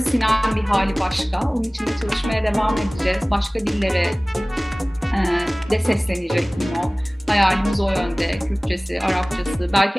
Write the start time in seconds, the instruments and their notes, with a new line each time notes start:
Already playing: fm bass B1, synth stab B3 C#4 D#4 A#4
0.06 kick, snare, cabasa
0.21 finger snap, closed hi-hat
0.28 fm bass F#1, muted trumpet C#5, open hi-hat, cabasa
0.43 synth stab B3 C#4 D#4 A#4, muted trumpet C#5, closed hi-hat, cabasa
0.51 kick, closed hi-hat, cabasa
0.66 muted trumpet B4, cabasa
0.73 fm bass F#1, synth stab B3 C#4 D#4 A#4, muted trumpet B4, open hi-hat, cabasa
0.88 cabasa
0.96 kick, snare, cabasa
1.11 finger snap, kick, closed hi-hat, cabasa
1.18 fm bass B1, open hi-hat, cabasa
1.33 cabasa
1.41 fm bass B1, kick, closed hi-hat, cabasa
1.56 cabasa
1.64 open hi-hat, cabasa
1.79 muted trumpet G#4, closed hi-hat, cabasa
1.87 muted trumpet G#4, kick, snare, cabasa
2.01 finger snap, closed hi-hat
2.09 fm bass F#1, muted trumpet F#4, open hi-hat, cabasa
2.23 synth stab B3 C#4 D#4 A#4, muted trumpet F#4, closed hi-hat, cabasa
2.31 kick, closed hi-hat, cabasa
2.46 cabasa
2.54 fm bass F#1, synth stab B3 C#4 D#4 A#4, open hi-hat, cabasa
2.69 synth stab B3 C#4 D#4 A#4, cabasa
2.77 finger snap, kick, snare, cabasa
2.91 kick, closed hi-hat, cabasa
2.99 fm bass A1, muted trumpet E4, snare, open hi-hat, cabasa
3.13 muted trumpet E4, finger snap, cabasa
3.22 fm bass A1, kick, closed hi-hat, cabasa
3.36 cabasa
3.44 open hi-hat, cabasa
3.59 closed hi-hat, cabasa
3.67 kick, snare, cabasa
3.82 finger snap, closed hi-hat
3.90 fm bass E2, muted trumpet B4, open hi-hat, cabasa
4.04 synth stab B3 C#4 G#4 A4, muted trumpet B4, closed hi-hat, cabasa
4.12 kick, closed hi-hat, cabasa
4.27 muted trumpet A4, cabasa
4.35 fm bass E1, synth stab B3 C#4 G#4 A4, muted trumpet A4, open hi-hat, cabasa
4.49 muted trumpet F#4, cabasa
4.57 kick, snare, cabasa
4.71 finger snap, kick, closed hi-hat, cabasa
4.80 fm bass A1, open hi-hat, cabasa
4.95 cabasa
5.02 fm bass A1, muted trumpet F#4, kick, closed hi-hat, cabasa
5.16 muted trumpet F#4, cabasa
5.25 muted trumpet E4, open hi-hat, cabasa
5.40 closed hi-hat, cabasa
5.47 kick, snare, cabasa
5.62 finger snap, closed hi-hat
5.70 fm bass E2, open hi-hat, cabasa
5.84 synth stab B3 C#4 G#4 A4, closed hi-hat, cabasa
5.92 kick, closed hi-hat, cabasa
6.07 cabasa
6.15 open hi-hat, cabasa
6.30 fm bass A2, synth stab B3 C#4 G#4 A4, cabasa
6.38 finger snap, kick, snare, cabasa
6.52 kick, closed hi-hat, cabasa
6.60 synth stab B3 C#4 D#4 A#4, snare, open hi-hat, cabasa
6.75 finger snap, cabasa
6.83 fm bass B1, kick, closed hi-hat, cabasa
6.97 cabasa
7.05 open hi-hat, cabasa
7.20 closed hi-hat, cabasa
7.28 kick, snare, cabasa
7.43 finger snap, closed hi-hat
7.50 fm bass F#1, muted trumpet C#5, open hi-hat, cabasa
7.65 synth stab B3 C#4 D#4 A#4, muted trumpet C#5, closed hi-hat, cabasa
7.73 kick, closed hi-hat, cabasa
7.88 muted trumpet B4, cabasa
7.95 fm bass F#1, synth stab B3 C#4 D#4 A#4, muted trumpet B4, open hi-hat, cabasa
8.10 cabasa
8.18 kick, snare, cabasa
8.33 finger snap, kick, closed hi-hat, cabasa
8.41 fm bass B1, open hi-hat, cabasa
8.55 cabasa
8.63 fm bass B1, kick, closed hi-hat, cabasa
8.78 cabasa
8.86 open hi-hat, cabasa
9.01 muted trumpet G#4, closed hi-hat, cabasa
9.08 muted trumpet G#4, kick, snare, cabasa
9.23 finger snap, closed hi-hat
9.31 fm bass F#1, muted trumpet F#4, open hi-hat, cabasa
9.46 synth stab B3 C#4 D#4 A#4, muted trumpet F#4, closed hi-hat, cabasa
9.53 kick, closed hi-hat, cabasa
9.68 cabasa
9.76 fm bass F#1, synth stab B3 C#4 D#4 A#4, open hi-hat, cabasa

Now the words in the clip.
sinen bir hali başka. Onun için de çalışmaya devam edeceğiz. Başka dillere e, de seslenecek Mino. Hayalimiz o yönde. Kürtçesi, Arapçası, belki